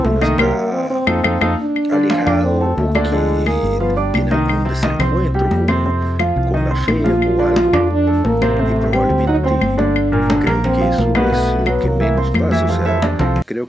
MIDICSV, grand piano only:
0, 0, Header, 1, 2, 480
1, 0, Start_track
1, 0, Key_signature, -2, "major"
1, 0, Tempo, 341491
1, 551, Time_signature, 4, 2, 24, 8
1, 18867, End_track
2, 0, Start_track
2, 0, Title_t, "Grand piano"
2, 0, Program_c, 0, 0
2, 0, Note_on_c, 0, 57, 63
2, 0, Note_on_c, 0, 69, 62
2, 0, Note_on_c, 0, 72, 67
2, 218, Note_off_c, 0, 57, 0
2, 219, Note_off_c, 0, 69, 0
2, 222, Note_off_c, 0, 72, 0
2, 298, Note_on_c, 0, 51, 85
2, 301, Note_on_c, 0, 63, 78
2, 303, Note_on_c, 0, 75, 85
2, 500, Note_off_c, 0, 51, 0
2, 502, Note_off_c, 0, 63, 0
2, 503, Note_off_c, 0, 75, 0
2, 537, Note_on_c, 0, 67, 91
2, 540, Note_on_c, 0, 70, 90
2, 541, Note_on_c, 0, 72, 88
2, 696, Note_off_c, 0, 67, 0
2, 698, Note_off_c, 0, 70, 0
2, 698, Note_off_c, 0, 72, 0
2, 1499, Note_on_c, 0, 63, 81
2, 1502, Note_on_c, 0, 65, 83
2, 1503, Note_on_c, 0, 69, 88
2, 1657, Note_off_c, 0, 63, 0
2, 1659, Note_off_c, 0, 65, 0
2, 1659, Note_off_c, 0, 69, 0
2, 1735, Note_on_c, 0, 65, 84
2, 1735, Note_on_c, 0, 69, 80
2, 1736, Note_on_c, 0, 63, 77
2, 1894, Note_off_c, 0, 63, 0
2, 1894, Note_off_c, 0, 65, 0
2, 1894, Note_off_c, 0, 69, 0
2, 1980, Note_on_c, 0, 69, 82
2, 1981, Note_on_c, 0, 63, 90
2, 1981, Note_on_c, 0, 65, 86
2, 2137, Note_off_c, 0, 69, 0
2, 2138, Note_off_c, 0, 63, 0
2, 2138, Note_off_c, 0, 65, 0
2, 2697, Note_on_c, 0, 50, 74
2, 2705, Note_on_c, 0, 74, 80
2, 2706, Note_on_c, 0, 62, 76
2, 2898, Note_off_c, 0, 50, 0
2, 2903, Note_off_c, 0, 62, 0
2, 2903, Note_off_c, 0, 74, 0
2, 2947, Note_on_c, 0, 53, 73
2, 2948, Note_on_c, 0, 65, 69
2, 2952, Note_on_c, 0, 77, 68
2, 3144, Note_off_c, 0, 53, 0
2, 3144, Note_off_c, 0, 65, 0
2, 3147, Note_off_c, 0, 77, 0
2, 3175, Note_on_c, 0, 62, 76
2, 3184, Note_on_c, 0, 74, 72
2, 3186, Note_on_c, 0, 86, 73
2, 3573, Note_off_c, 0, 62, 0
2, 3579, Note_off_c, 0, 74, 0
2, 3580, Note_off_c, 0, 86, 0
2, 3663, Note_on_c, 0, 57, 67
2, 3667, Note_on_c, 0, 69, 71
2, 3673, Note_on_c, 0, 81, 64
2, 4058, Note_off_c, 0, 57, 0
2, 4060, Note_off_c, 0, 69, 0
2, 4064, Note_off_c, 0, 81, 0
2, 4147, Note_on_c, 0, 50, 81
2, 4149, Note_on_c, 0, 62, 86
2, 4154, Note_on_c, 0, 74, 89
2, 4344, Note_off_c, 0, 50, 0
2, 4345, Note_off_c, 0, 62, 0
2, 4348, Note_off_c, 0, 74, 0
2, 4385, Note_on_c, 0, 50, 80
2, 4393, Note_on_c, 0, 62, 75
2, 4393, Note_on_c, 0, 74, 74
2, 4779, Note_off_c, 0, 50, 0
2, 4784, Note_off_c, 0, 62, 0
2, 4784, Note_off_c, 0, 74, 0
2, 4866, Note_on_c, 0, 56, 63
2, 4872, Note_on_c, 0, 68, 69
2, 4876, Note_on_c, 0, 80, 66
2, 5260, Note_off_c, 0, 56, 0
2, 5263, Note_off_c, 0, 68, 0
2, 5266, Note_off_c, 0, 80, 0
2, 5343, Note_on_c, 0, 53, 70
2, 5346, Note_on_c, 0, 65, 68
2, 5350, Note_on_c, 0, 77, 71
2, 5541, Note_off_c, 0, 53, 0
2, 5543, Note_off_c, 0, 65, 0
2, 5545, Note_off_c, 0, 77, 0
2, 5572, Note_on_c, 0, 62, 68
2, 5579, Note_on_c, 0, 74, 72
2, 5582, Note_on_c, 0, 86, 68
2, 5971, Note_off_c, 0, 62, 0
2, 5976, Note_off_c, 0, 74, 0
2, 5977, Note_off_c, 0, 86, 0
2, 6055, Note_on_c, 0, 51, 82
2, 6063, Note_on_c, 0, 63, 83
2, 6069, Note_on_c, 0, 75, 73
2, 6454, Note_off_c, 0, 51, 0
2, 6458, Note_off_c, 0, 63, 0
2, 6462, Note_off_c, 0, 75, 0
2, 6536, Note_on_c, 0, 48, 85
2, 6537, Note_on_c, 0, 60, 85
2, 6545, Note_on_c, 0, 72, 75
2, 6737, Note_off_c, 0, 48, 0
2, 6738, Note_off_c, 0, 60, 0
2, 6743, Note_off_c, 0, 72, 0
2, 6783, Note_on_c, 0, 51, 71
2, 6786, Note_on_c, 0, 63, 66
2, 6794, Note_on_c, 0, 75, 73
2, 6982, Note_off_c, 0, 51, 0
2, 6983, Note_off_c, 0, 63, 0
2, 6988, Note_off_c, 0, 75, 0
2, 7030, Note_on_c, 0, 60, 77
2, 7031, Note_on_c, 0, 72, 78
2, 7039, Note_on_c, 0, 84, 78
2, 7423, Note_off_c, 0, 60, 0
2, 7424, Note_off_c, 0, 72, 0
2, 7428, Note_off_c, 0, 84, 0
2, 7511, Note_on_c, 0, 55, 70
2, 7515, Note_on_c, 0, 67, 71
2, 7520, Note_on_c, 0, 79, 67
2, 7904, Note_off_c, 0, 55, 0
2, 7906, Note_off_c, 0, 67, 0
2, 7909, Note_off_c, 0, 79, 0
2, 7990, Note_on_c, 0, 48, 88
2, 7994, Note_on_c, 0, 60, 92
2, 7996, Note_on_c, 0, 72, 90
2, 8186, Note_off_c, 0, 48, 0
2, 8189, Note_off_c, 0, 60, 0
2, 8190, Note_off_c, 0, 72, 0
2, 8230, Note_on_c, 0, 48, 74
2, 8233, Note_on_c, 0, 60, 78
2, 8240, Note_on_c, 0, 72, 74
2, 8624, Note_off_c, 0, 48, 0
2, 8626, Note_off_c, 0, 60, 0
2, 8630, Note_off_c, 0, 72, 0
2, 8706, Note_on_c, 0, 53, 68
2, 8709, Note_on_c, 0, 65, 71
2, 8715, Note_on_c, 0, 77, 65
2, 9102, Note_off_c, 0, 53, 0
2, 9103, Note_off_c, 0, 65, 0
2, 9107, Note_off_c, 0, 77, 0
2, 9188, Note_on_c, 0, 51, 72
2, 9190, Note_on_c, 0, 63, 71
2, 9196, Note_on_c, 0, 75, 60
2, 9386, Note_off_c, 0, 51, 0
2, 9387, Note_off_c, 0, 63, 0
2, 9391, Note_off_c, 0, 75, 0
2, 9424, Note_on_c, 0, 60, 69
2, 9427, Note_on_c, 0, 72, 67
2, 9431, Note_on_c, 0, 84, 66
2, 9821, Note_off_c, 0, 60, 0
2, 9823, Note_off_c, 0, 72, 0
2, 9825, Note_off_c, 0, 84, 0
2, 9895, Note_on_c, 0, 53, 67
2, 9900, Note_on_c, 0, 65, 81
2, 9906, Note_on_c, 0, 77, 75
2, 10296, Note_off_c, 0, 53, 0
2, 10299, Note_off_c, 0, 65, 0
2, 10302, Note_off_c, 0, 77, 0
2, 10385, Note_on_c, 0, 50, 73
2, 10392, Note_on_c, 0, 62, 80
2, 10393, Note_on_c, 0, 74, 82
2, 10585, Note_off_c, 0, 50, 0
2, 10589, Note_off_c, 0, 62, 0
2, 10590, Note_off_c, 0, 74, 0
2, 10628, Note_on_c, 0, 53, 61
2, 10629, Note_on_c, 0, 65, 71
2, 10636, Note_on_c, 0, 77, 67
2, 10827, Note_off_c, 0, 53, 0
2, 10828, Note_off_c, 0, 65, 0
2, 10832, Note_off_c, 0, 77, 0
2, 10868, Note_on_c, 0, 62, 73
2, 10869, Note_on_c, 0, 74, 72
2, 10874, Note_on_c, 0, 86, 70
2, 11264, Note_off_c, 0, 62, 0
2, 11265, Note_off_c, 0, 74, 0
2, 11268, Note_off_c, 0, 86, 0
2, 11343, Note_on_c, 0, 57, 62
2, 11348, Note_on_c, 0, 69, 71
2, 11353, Note_on_c, 0, 81, 71
2, 11742, Note_off_c, 0, 57, 0
2, 11745, Note_off_c, 0, 69, 0
2, 11747, Note_off_c, 0, 81, 0
2, 11828, Note_on_c, 0, 48, 94
2, 11833, Note_on_c, 0, 60, 88
2, 11835, Note_on_c, 0, 72, 83
2, 12028, Note_off_c, 0, 48, 0
2, 12031, Note_off_c, 0, 60, 0
2, 12032, Note_off_c, 0, 72, 0
2, 12075, Note_on_c, 0, 48, 81
2, 12078, Note_on_c, 0, 60, 79
2, 12079, Note_on_c, 0, 72, 80
2, 12469, Note_off_c, 0, 48, 0
2, 12470, Note_off_c, 0, 60, 0
2, 12471, Note_off_c, 0, 72, 0
2, 12544, Note_on_c, 0, 55, 72
2, 12547, Note_on_c, 0, 67, 66
2, 12554, Note_on_c, 0, 79, 67
2, 12943, Note_off_c, 0, 55, 0
2, 12944, Note_off_c, 0, 67, 0
2, 12949, Note_off_c, 0, 79, 0
2, 13025, Note_on_c, 0, 54, 68
2, 13032, Note_on_c, 0, 66, 72
2, 13033, Note_on_c, 0, 78, 75
2, 13226, Note_off_c, 0, 54, 0
2, 13230, Note_off_c, 0, 66, 0
2, 13231, Note_off_c, 0, 78, 0
2, 13259, Note_on_c, 0, 60, 67
2, 13265, Note_on_c, 0, 72, 69
2, 13266, Note_on_c, 0, 84, 65
2, 13660, Note_off_c, 0, 60, 0
2, 13664, Note_off_c, 0, 72, 0
2, 13664, Note_off_c, 0, 84, 0
2, 13741, Note_on_c, 0, 50, 82
2, 13744, Note_on_c, 0, 62, 77
2, 13746, Note_on_c, 0, 74, 80
2, 14141, Note_off_c, 0, 50, 0
2, 14143, Note_off_c, 0, 62, 0
2, 14144, Note_off_c, 0, 74, 0
2, 14226, Note_on_c, 0, 46, 88
2, 14231, Note_on_c, 0, 58, 76
2, 14236, Note_on_c, 0, 70, 78
2, 14427, Note_off_c, 0, 46, 0
2, 14430, Note_off_c, 0, 58, 0
2, 14433, Note_off_c, 0, 70, 0
2, 14470, Note_on_c, 0, 50, 71
2, 14475, Note_on_c, 0, 62, 70
2, 14478, Note_on_c, 0, 74, 76
2, 14669, Note_off_c, 0, 50, 0
2, 14672, Note_off_c, 0, 62, 0
2, 14674, Note_off_c, 0, 74, 0
2, 14706, Note_on_c, 0, 58, 79
2, 14711, Note_on_c, 0, 70, 75
2, 14713, Note_on_c, 0, 82, 75
2, 15104, Note_off_c, 0, 58, 0
2, 15107, Note_off_c, 0, 70, 0
2, 15108, Note_off_c, 0, 82, 0
2, 15192, Note_on_c, 0, 53, 74
2, 15196, Note_on_c, 0, 65, 70
2, 15198, Note_on_c, 0, 77, 72
2, 15588, Note_off_c, 0, 53, 0
2, 15590, Note_off_c, 0, 65, 0
2, 15591, Note_off_c, 0, 77, 0
2, 15673, Note_on_c, 0, 47, 85
2, 15675, Note_on_c, 0, 59, 90
2, 15681, Note_on_c, 0, 71, 82
2, 15871, Note_off_c, 0, 47, 0
2, 15873, Note_off_c, 0, 59, 0
2, 15876, Note_off_c, 0, 71, 0
2, 15909, Note_on_c, 0, 47, 76
2, 15916, Note_on_c, 0, 59, 79
2, 15920, Note_on_c, 0, 71, 78
2, 16306, Note_off_c, 0, 47, 0
2, 16310, Note_off_c, 0, 59, 0
2, 16312, Note_off_c, 0, 71, 0
2, 16394, Note_on_c, 0, 54, 68
2, 16397, Note_on_c, 0, 66, 68
2, 16405, Note_on_c, 0, 78, 63
2, 16788, Note_off_c, 0, 54, 0
2, 16790, Note_off_c, 0, 66, 0
2, 16795, Note_off_c, 0, 78, 0
2, 16867, Note_on_c, 0, 52, 65
2, 16874, Note_on_c, 0, 64, 71
2, 16879, Note_on_c, 0, 76, 65
2, 17068, Note_off_c, 0, 52, 0
2, 17071, Note_off_c, 0, 64, 0
2, 17074, Note_off_c, 0, 76, 0
2, 17111, Note_on_c, 0, 60, 67
2, 17117, Note_on_c, 0, 72, 73
2, 17117, Note_on_c, 0, 84, 72
2, 17506, Note_off_c, 0, 60, 0
2, 17510, Note_off_c, 0, 72, 0
2, 17510, Note_off_c, 0, 84, 0
2, 17590, Note_on_c, 0, 52, 76
2, 17595, Note_on_c, 0, 64, 76
2, 17598, Note_on_c, 0, 76, 78
2, 17789, Note_off_c, 0, 52, 0
2, 17792, Note_off_c, 0, 64, 0
2, 17794, Note_off_c, 0, 76, 0
2, 17823, Note_on_c, 0, 52, 50
2, 17832, Note_on_c, 0, 55, 48
2, 17836, Note_on_c, 0, 77, 74
2, 17838, Note_on_c, 0, 57, 59
2, 17840, Note_on_c, 0, 69, 65
2, 17840, Note_on_c, 0, 72, 59
2, 17843, Note_on_c, 0, 65, 59
2, 18054, Note_off_c, 0, 69, 0
2, 18058, Note_off_c, 0, 72, 0
2, 18069, Note_off_c, 0, 77, 0
2, 18069, Note_on_c, 0, 76, 83
2, 18072, Note_off_c, 0, 65, 0
2, 18075, Note_on_c, 0, 69, 73
2, 18078, Note_on_c, 0, 64, 69
2, 18079, Note_on_c, 0, 72, 68
2, 18305, Note_off_c, 0, 76, 0
2, 18308, Note_off_c, 0, 69, 0
2, 18309, Note_off_c, 0, 64, 0
2, 18310, Note_off_c, 0, 72, 0
2, 18311, Note_on_c, 0, 74, 74
2, 18316, Note_on_c, 0, 62, 65
2, 18513, Note_off_c, 0, 52, 0
2, 18517, Note_off_c, 0, 55, 0
2, 18521, Note_off_c, 0, 57, 0
2, 18546, Note_off_c, 0, 74, 0
2, 18548, Note_off_c, 0, 62, 0
2, 18556, Note_on_c, 0, 72, 78
2, 18558, Note_on_c, 0, 65, 66
2, 18560, Note_on_c, 0, 60, 63
2, 18561, Note_on_c, 0, 69, 64
2, 18788, Note_off_c, 0, 72, 0
2, 18789, Note_off_c, 0, 65, 0
2, 18790, Note_off_c, 0, 60, 0
2, 18791, Note_off_c, 0, 69, 0
2, 18867, End_track
0, 0, End_of_file